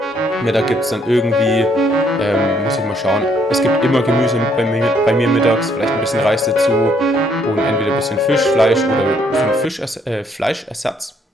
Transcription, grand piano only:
0.15 0.34 C#5 medium
0.59 0.78 F#4 medium
0.73 0.92 C#5 medium
1.31 1.50 C#5 medium
1.46 1.65 F#4 medium
1.61 1.80 A4 medium
1.75 1.94 C#4 medium
1.90 2.09 C#5 medium
2.34 2.52 E4 medium
2.48 2.67 C#5 medium
3.06 3.25 C#5 medium
3.21 3.40 F#4 medium
3.36 3.54 A4 medium
3.50 3.69 C#4 medium
3.65 3.84 C#5 medium
4.08 4.27 E4 medium
4.23 4.42 C#5 medium
4.81 5.00 C#5 medium
4.95 5.14 G#4 medium
5.10 5.29 B4 medium
5.25 5.44 C#4 medium
5.39 5.58 C#5 medium
5.83 6.02 E4 medium
5.97 6.16 C#5 medium
6.56 6.75 C#5 medium
6.70 6.89 G#4 medium
6.85 7.04 B4 medium
6.99 7.18 C#4 medium
7.14 7.33 C#5 medium
7.57 7.77 E4 medium
7.72 7.91 C#5 medium
8.30 8.49 C5 medium
8.45 8.64 G4 medium
8.60 8.79 A#4 medium
8.74 8.93 C4 medium
8.89 9.08 C5 medium
9.04 9.22 G4 medium
9.32 9.51 D#4 medium
9.47 9.65 C5 medium

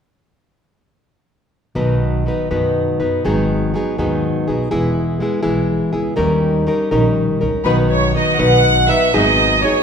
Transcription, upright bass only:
1.76 2.24 B1 medium
2.51 2.83 F#2 medium
3.00 3.15 F#2 medium
3.25 3.73 G#1 medium
3.99 4.30 D#2 medium
4.48 4.63 B1 medium
4.72 5.19 E1 medium
5.45 5.77 B1 medium
5.94 6.10 C#2 medium
6.18 6.66 D#2 medium
6.92 7.24 A#1 medium
7.43 7.58 C#2 medium
7.65 8.13 B1 medium
8.40 8.88 B1 medium
9.15 9.62 G#1 medium

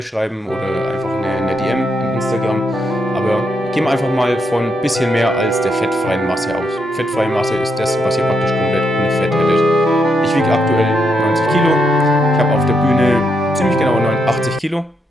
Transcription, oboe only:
0.47 2.68 E5 soft
2.73 4.96 D5 soft
4.95 6.88 F5 soft
7.13 9.27 E5 medium
9.31 10.41 D5 medium
10.39 12.54 C5 medium
12.55 13.63 D5 medium
13.62 14.59 C5 medium

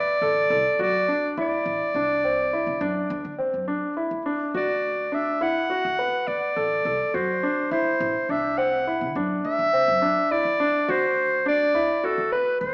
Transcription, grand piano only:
0.00 0.14 B4 medium
0.22 0.47 A4 medium
0.51 0.76 A4 medium
0.79 1.04 F#4 medium
1.08 1.33 D4 medium
1.38 1.88 E4 medium
1.95 2.20 D4 medium
2.24 2.49 C4 medium
2.53 2.78 E4 medium
2.81 3.31 D4 medium
3.38 3.64 C4 medium
3.68 3.93 D4 medium
3.97 4.22 E4 medium
4.26 4.51 D4 medium
4.55 5.05 F#4 medium
5.12 5.37 D4 medium
5.41 5.66 E4 medium
5.70 5.95 F#4 medium
5.99 6.49 B4 medium
6.56 6.82 A4 medium
6.85 7.10 A4 medium
7.14 7.39 F#4 medium
7.43 7.68 D4 medium
7.71 8.22 E4 medium
8.29 8.55 D4 medium
8.58 8.83 C4 medium
8.87 9.12 E4 medium
9.16 9.66 D4 medium
9.73 9.98 C4 medium
10.02 10.27 D4 medium
10.31 10.56 E4 medium
10.60 10.85 D4 medium
10.88 11.39 F#4 medium
11.46 11.71 D4 medium
11.75 12.00 E4 medium
12.04 12.29 F#4 medium
12.32 12.73 B4 medium

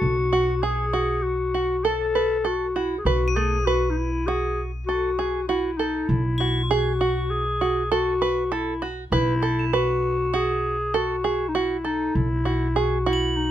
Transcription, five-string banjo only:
0.00 0.15 A4 medium
0.33 0.54 F#4 medium
0.63 0.84 G#4 medium
0.93 1.36 F#4 medium
1.54 1.76 F#4 medium
1.85 2.06 A4 medium
2.15 2.36 B4 medium
2.45 2.66 A4 medium
2.76 2.97 F#4 medium
3.06 3.28 B4 medium
3.36 3.58 A3 medium
3.67 4.10 B4 medium
4.28 4.70 F#4 medium
4.89 5.10 A4 medium
5.19 5.40 G#4 medium
5.49 5.70 F#4 medium
5.79 6.22 A4 medium
6.40 6.61 F#4 medium
6.71 6.92 G#4 medium
7.01 7.43 F#4 medium
7.61 7.82 F#4 medium
7.92 8.13 A4 medium
8.22 8.43 B4 medium
8.52 8.73 A4 medium
8.82 9.03 F#4 medium
9.12 9.34 B4 medium
9.42 9.64 A4 medium
9.73 10.16 B4 medium
10.34 10.76 F#4 medium
10.94 11.15 A4 medium
11.24 11.46 G#4 medium
11.55 11.76 F#4 medium
11.85 12.27 A4 medium
12.45 12.67 F#4 medium
12.76 12.97 G#4 medium
13.06 13.49 F#4 medium

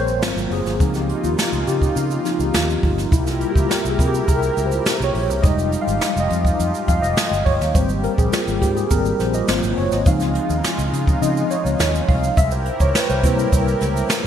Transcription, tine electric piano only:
0.00 0.25 G3 medium
0.00 0.22 A#3 soft
0.00 0.22 C4 medium
0.00 0.24 G#4 medium
0.00 0.24 A#4 loud
0.00 0.53 C5 loud
0.00 0.24 C#5 loud
0.22 0.77 F#3 medium
0.22 0.77 A#3 soft
0.22 0.77 C4 soft
0.22 0.78 F4 medium
0.52 0.92 G#4 medium
0.80 2.23 F3 medium
0.80 2.24 C4 soft
0.80 1.38 D#4 medium
0.96 1.22 G4 medium
1.25 1.31 F4 medium
1.39 1.66 D#4 medium
1.68 2.08 G4 medium
2.11 2.26 F4 medium
2.24 2.51 F3 soft
2.24 2.51 C4 soft
2.24 2.79 D#4 medium
3.11 3.50 G3 medium
3.11 3.50 A#3 soft
3.11 3.51 E4 medium
3.31 3.49 F4 medium
3.51 3.71 G4 medium
3.69 3.88 A#4 medium
3.89 4.09 G#4 medium
4.08 4.28 G4 medium
4.28 4.67 A#4 loud
4.66 5.06 C5 medium
5.04 5.44 C#5 loud
5.42 7.70 G3 medium
5.42 7.71 G#3 soft
5.42 7.71 D#4 medium
5.42 5.79 D#5 loud
5.81 6.18 F5 medium
6.20 6.33 D#5 medium
6.88 7.03 F5 medium
7.02 7.47 D#5 medium
7.45 7.76 C#5 loud
7.74 8.57 G3 medium
7.74 8.58 A#3 soft
7.74 8.58 C4 medium
7.74 8.05 C5 medium
8.04 8.10 A#4 medium
8.18 8.33 G#4 medium
8.32 8.62 F4 medium
8.61 8.76 G4 medium
8.77 8.91 G#4 medium
8.90 9.16 G3 medium
8.90 9.17 A#3 medium
8.90 9.17 C4 medium
8.90 9.18 A#4 loud
9.20 9.34 C5 medium
9.34 9.48 D#5 medium
9.48 9.87 F#3 medium
9.48 9.87 A#3 soft
9.48 9.87 C4 soft
9.48 9.87 F4 medium
9.48 9.78 C5 medium
9.78 9.92 C#5 medium
9.93 10.06 D#5 medium
10.06 10.44 F3 medium
10.06 10.45 C4 soft
10.06 10.45 D#4 medium
10.06 10.33 F5 medium
11.21 11.47 F3 medium
11.21 11.47 C4 soft
11.21 11.48 D#4 medium
11.21 11.51 D#5 loud
11.51 12.04 C#5 medium
12.08 12.38 F5 loud
12.37 12.52 E5 loud
12.52 12.81 C5 medium
12.81 12.95 C#5 medium
12.95 13.10 B4 medium
13.09 13.39 C5 medium
13.24 13.62 G3 medium
13.24 13.62 A#3 medium
13.24 13.62 E4 medium
13.38 14.20 A#4 medium

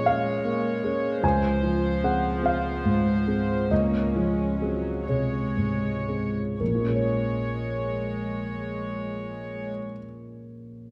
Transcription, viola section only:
0.00 1.19 C#5 soft
0.06 1.21 G#3 soft
1.23 3.71 F3 soft
1.23 2.42 C5 soft
2.43 3.68 C5 soft
3.71 4.14 A#3 soft
3.71 5.07 C#4 soft
4.16 4.61 G#3 soft
4.61 5.06 F#3 soft
5.08 6.34 G#3 soft
5.08 6.32 C#5 soft
6.59 9.69 G#3 soft
6.59 9.69 C#5 soft

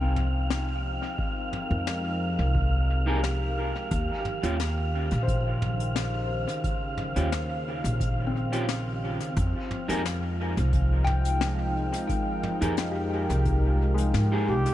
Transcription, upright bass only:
0.00 0.99 C2 medium
1.71 2.35 F2 medium
2.39 3.72 C2 medium
3.91 4.07 D#2 medium
4.44 5.08 D#2 medium
5.12 6.45 A#1 medium
7.16 7.81 D#2 medium
7.84 9.17 A#1 medium
9.37 9.53 F2 medium
9.89 10.54 F2 medium
10.57 11.90 C2 medium
12.62 13.26 F2 medium
13.30 14.13 C2 medium
14.14 14.50 G#2 medium
14.48 14.64 C2 medium

